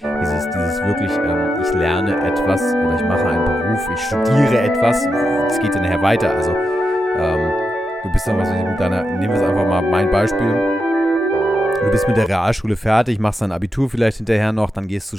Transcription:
<<
  \new Staff \with { instrumentName = "Oboe" } { \time 4/4 \key d \major \tempo 4 = 118 fis''1 | g''1 | e''2 g''2 | a''1~ |
a''4. r8 g''2~ | g''1 | }
  \new Staff \with { instrumentName = "Clarinet" } { \time 4/4 \key d \major d''16 fis''16 a''16 fis''16 d''16 fis''16 a''16 fis''16 d''16 fis''16 a''16 fis''16 d''16 fis''16 a''16 fis''16 | d''16 g''16 b''16 g''16 d''16 g''16 b''16 g''16 d''16 g''16 b''16 g''16 d''16 g''16 b''16 g''16 | cis''16 e''16 a''16 e''16 cis''16 e''16 a''16 e''16 d''16 g''16 b''16 g''16 d''16 g''16 b''16 g''16 | d''16 fis''16 a''16 fis''16 d''16 fis''16 a''16 fis''16 cis''16 e''16 a''16 e''16 cis''16 e''16 a''16 e''16 |
d''16 fis''16 a''16 fis''16 d''16 fis''16 a''16 fis''16 b'16 d''16 g''16 b''16 g''16 d''16 b'16 d''16 | b'16 d''16 g''16 b''16 g''16 d''16 b'16 d''16 g''16 b''16 g''16 d''16 b'16 d''16 g''16 b''16 | }
  \new Staff \with { instrumentName = "Flute" } { \time 4/4 \key d \major d''2 b'8 a'8 a'4 | b'4 d''4 b'8 a'8 g'8 b'8 | cis''8 d''8 e''4 d''4 b'8 g'8 | a'2.~ a'8 r8 |
r2 b'8 d''8 cis''4 | b'4 g'4 b'8 cis''4. | }
  \new Staff \with { instrumentName = "French horn" } { \time 4/4 \key d \major a4 b8. cis'16 d'4 fis'8. e'16 | d'8. cis'16 b8. a16 b4. r8 | a4 b8. cis'16 d'8. e'16 d'4 | fis'2.~ fis'8 r8 |
a4 b8. cis'16 d'4 fis'8. e'16 | d'4 e'8. fis'16 g'4 b'8. a'16 | }
  \new Staff \with { instrumentName = "Bassoon" } { \clef bass \time 4/4 \key d \major d,4 r4 a,4 r4 | d,4 r4 d,4 r4 | a,4 r4 b,4 r4 | a,4 r4 a,4 r4 |
fis,4 r4 b,4 r4 | g,4 r4 d,4 r4 | }
>>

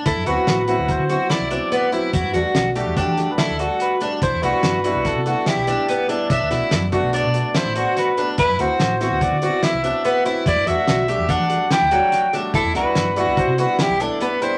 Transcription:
<<
  \new Staff \with { instrumentName = "Soprano saxophone" } { \time 5/4 \key d \mixolydian \tempo 4 = 144 a'8 b'4. c''4 d''4. r8 | fis'4. r8 \tuplet 3/2 { g'4~ g'16 b'16 } a'4 b'8. r16 | c''8 b'4. a'4 g'4. r8 | e''4. r8 d''4 c''4 b'8. r16 |
b'8 c''4. d''4 e''4. r8 | d''8 e''4. fis''4 g''4. r8 | a'8 b'4. c''8 b'8 g'8 a'8 b'8 c''8 | }
  \new Staff \with { instrumentName = "Twelve-string acoustic guitar" } { \time 5/4 \key d \mixolydian e'8 fis'4 fis'4 fis'8 e'8 d'8 b8 e'8 | e'8 fis'4 g'8 d'4 e'8 fis'4 d'8 | e'8 fis'4 fis'4 fis'8 e'8 d'8 b8 d'8 | d'8 e'4 fis'8 d'4 e'8 fis'4 d'8 |
e'8 fis'4 fis'4 fis'8 e'8 d'8 b8 e'8 | e'8 fis'4 g'8 d'4 e'8 fis4 d'8 | e'8 fis'4 fis'4 fis'8 e'8 d'8 b8 e'8 | }
  \new Staff \with { instrumentName = "Grand piano" } { \time 5/4 \key d \mixolydian r8 <fis b c' e'>4 <fis b c' e'>4 <fis b c' e'>4 <fis b c' e'>4 <fis b c' e'>8 | r8 <g a d' fis'>4 <g a d' fis'>4 <g a d' fis'>4 <g a d' fis'>4 <g a d' fis'>8 | r8 <g b d' e'>4 <g b d' e'>4 <g b d' e'>4 <g b d' e'>4 <g b d' e'>8 | r8 <a b d' fis'>4 <a b d' fis'>4 <a b d' fis'>4 <a b d' fis'>4 <a b d' fis'>8 |
r8 <a c' e' fis'>4 <b c' e' fis'>4 <b c' e' fis'>4 <b c' e' fis'>4 <b c' e' fis'>8 | r8 <g a d' fis'>4 <g a d' fis'>4 <g a d' fis'>4 <fis g a d'>4 <g a d' fis'>8 | r8 <g b d' e'>4 <g b d' e'>4 <g b d' e'>4 <g b d' e'>4 <g b d' g'>8 | }
  \new Staff \with { instrumentName = "Fingered electric bass" } { \clef bass \time 5/4 \key d \mixolydian d,16 fis,16 d,16 r16 a,,8. d,8 d8 r8 c,8 r4 r16 | e,16 g,16 e,16 r16 b,,8. e,8 e8 r8 d,8 r4 r16 | c,16 e,16 c,16 r16 g,8. c,8 c8 r8 b,,8 r4 r16 | b,,16 d,16 b,,16 r16 fis,8. b,,8 b,8 r8 a,,8 r4 r16 |
d,16 fis,16 d,16 r16 a,,8. d,8 d8 r8 c,8 r4 r16 | e,16 g,16 e,16 r16 b,,8. e,8 e8 r8 d,8 r4 r16 | c,16 e,16 c,16 r16 g,8. c,8 c8 r8 b,,8 r4 r16 | }
  \new DrumStaff \with { instrumentName = "Drums" } \drummode { \time 5/4 <hh bd>8 hh8 <hh sn>8 hh8 <hh bd>8 hh8 <hh sn>8 hh8 hh8 hh8 | <hh bd>8 hh8 <hh sn>8 hh8 <hh bd>8 <hh sn>8 <hh sn>8 hh8 hh8 hh8 | <hh bd>8 hh8 <hh sn>8 hh8 <hh bd sn>8 hh8 <hh sn>8 <hh sn>8 hh8 hh8 | <hh bd>8 <hh sn>8 <hh sn>8 <hh bd>8 hh8 hh8 <hh sn>8 hh8 <hh sn>8 hh8 |
<hh bd>8 hh8 <hh sn>8 <hh sn>8 <hh bd>8 hh8 <hh sn>8 hh8 hh8 hh8 | <hh bd>8 hh8 <hh sn>8 hh8 <hh bd>8 hh8 <hh sn>8 hh8 <hh sn>8 <hh sn>8 | <hh bd>8 <hh sn>8 <hh sn>8 hh8 <hh bd>8 hh8 <hh sn>8 hh8 hh8 hh8 | }
>>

